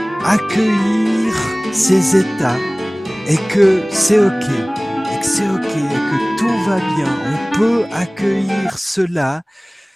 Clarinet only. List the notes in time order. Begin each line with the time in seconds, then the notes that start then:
0.08 F4
0.21 G4
0.66 F4
0.78 E4
1.25 F#4
1.82 C4
2.12 D4
2.41 E4
2.53 F#4
2.68 C#4
3.95 A3
4.11 B3
4.67 C#4
4.96 C#4
5.25 D4
5.35 C#4
5.53 B3
5.64 A3
5.81 C#4
5.94 D4
6.11 E4
6.38 F#4
6.49 E4
6.66 D#4
6.79 D#4
6.95 E4
7.06 D4
7.23 C#4
7.51 D4
7.63 C#4
8.48 G5
8.65 F5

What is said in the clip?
accueillir ces états et que c'est ok, et que c'est ok, et que tout va bien. On peut accueillir cela